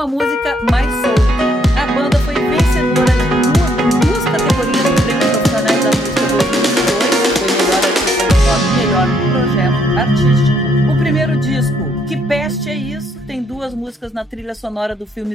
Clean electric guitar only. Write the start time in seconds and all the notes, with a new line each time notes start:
0.69 F#3 B3 D#4 G#4
0.81 muted clean electric guitar stroke
0.93 muted clean electric guitar stroke
1.05 F#3 B3 D#4 G#4
1.16 muted clean electric guitar stroke
1.29 F#3 B3 D#4 G#4
1.40 F#3 B3 D#4 G#4
1.53 muted clean electric guitar stroke
1.64 muted clean electric guitar stroke
1.77 F#3 B3 D#4 G#4
1.88 F#3 B3 D#4 G#4
2.00 muted clean electric guitar stroke
2.12 muted clean electric guitar stroke
2.24 muted clean electric guitar stroke
2.35 F#3 B3 D#4 G#4
2.48 F#3 B3 D#4 G#4
2.59 F#3 B3 D#4 G#4
2.72 muted clean electric guitar stroke
2.83 muted clean electric guitar stroke
2.96 F#3 B3 D#4 G#4
3.07 muted clean electric guitar stroke
3.19 F#3 B3 D#4 G#4
3.31 F#3 B3 D#4 G#4
3.43 muted clean electric guitar stroke
3.55 muted clean electric guitar stroke
3.67 muted clean electric guitar stroke
3.78 F#3 B3 D#4 G#4
3.91 muted clean electric guitar stroke
4.03 muted clean electric guitar stroke
4.15 muted clean electric guitar stroke
4.26 F#3 B3 D#4 G#4
4.38 F#3 B3 D#4 G#4
4.50 G#3 C4 F4 G#4
4.62 muted clean electric guitar stroke
4.74 muted clean electric guitar stroke
4.86 G#3 C4 F4 G#4
4.97 muted clean electric guitar stroke
5.10 G#3 C4 F4 G#4
5.21 G#3 C4 F4 G#4
5.34 muted clean electric guitar stroke
5.45 muted clean electric guitar stroke
5.58 muted clean electric guitar stroke
5.69 G#3 C4 F4 G#4
5.81 muted clean electric guitar stroke
6.05 muted clean electric guitar stroke
6.16 G#3 C4 F4 G#4
6.29 muted clean electric guitar stroke
6.40 A#3 C#4 F4 A#4
6.53 muted clean electric guitar stroke
6.64 muted clean electric guitar stroke
6.77 A#3 C#4 F4 A#4
6.88 muted clean electric guitar stroke
7.00 A#3 C#4 F4 A#4
7.12 A#3 C#4 F4 A#4
7.24 muted clean electric guitar stroke
7.36 muted clean electric guitar stroke
7.48 muted clean electric guitar stroke
7.59 A#3 C#4 F4 A#4
7.72 muted clean electric guitar stroke
7.83 A#3 C#4 F4 A#4
7.96 muted clean electric guitar stroke
8.07 muted clean electric guitar stroke
8.19 A#3 C#4 F4 A#4
8.30 G#3 C4 F4
8.35 G#4